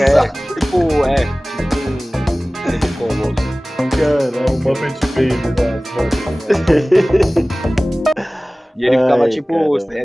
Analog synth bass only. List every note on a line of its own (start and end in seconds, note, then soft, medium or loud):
0.07 0.27 G#1 medium
0.76 0.86 G#1 medium
0.90 1.00 D#1 medium
1.03 1.13 E1 loud
1.17 1.37 F1 loud
1.58 1.68 F1 medium
1.86 1.96 G#1 medium
2.13 2.23 C2 medium
2.27 2.47 F2 medium
2.68 2.78 F1 medium
2.82 2.92 F2 loud
3.10 3.19 C2 medium
3.23 3.33 B1 loud
3.37 3.57 C2 loud
3.79 3.88 C3 medium
3.93 4.12 C2 medium
4.47 4.67 E2 medium
5.16 5.26 E2 medium
5.30 5.40 A#1 medium
5.44 5.54 B1 loud
5.58 5.77 C2 loud
5.99 6.09 C2 loud
6.26 6.36 D#2 medium
6.54 6.64 E2 medium
6.68 6.87 C3 medium
7.09 7.19 C2 medium
7.23 7.32 E2 medium
7.37 7.46 C2 medium
7.64 7.74 A#1 medium
7.78 7.97 F1 medium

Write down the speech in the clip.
Exato. Tipo, é, tipo um TV Colosso. Caraca. O Muppet Babies lá, os Muppets. E ele ficava Ai, tipo, caramba.